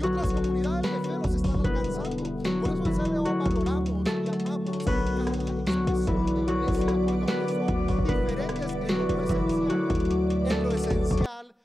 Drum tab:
CC |------------------------------------------------------------------------------------------------|------------------------------------------------------------------------------------------------|------------------------------------------------------------------------------------------------|x-----------------------------------------------------------------------------------------------|
HH |x-----------x---x---x---x-----------x-----------x-----------x-----------x-----------o-----------|x-----------x-----------x---x---x---x-----------x-----------x-----------x-----------x-----------|x-----------x--x--x--x--x-----------x-----------x-----------x---x---x---x-----------x---x---x---|x-----------x-----------x---x---x---x-----------x-----------x-----------x-----------x-----------|
SD |------------------------------------------------o-----------------------------------------------|------------------------------------------------o-----------------------------------------------|------------------------------------------------o-----------------------------------------------|------------------------r-----------------------o-----------------------------------------------|
BD |------------o-----------------------------------------------------------o-----------o-----o-----|o-----------------------------------------------------------------------o-----------------------|------------o-----------------------------------------------------------------------------------|o-----------------------------------------------------------------------o-----------------------|

CC |------------------------------------------------------------------------------------------------|------------------------------------------------------------------------------------------------|------------------------------------------------------------------------------------------------|
HH |x-----------x---x---x---x-----------x-----------x-----------x-----------x-----------o-----------|x-----------x-----------x---x---x---x-----------x-----------x-----------x-----------x-----------|x-----------x--x--x--x--x-----------x-----------x-----------x---x---x---x-----------x---x-------|
SD |------------------------r-----------------------o-----------------------------------------------|------------------------r-----------------------o-----------------------------------------------|------------------------------------------------o-----------------------------------------------|
BD |------------o-----------------------------------------------------------o-----------o-----o-----|o-----------------------------------------------------------------------o-----------------------|------------o-----------------------------------------------------------o-----------o-----o-----|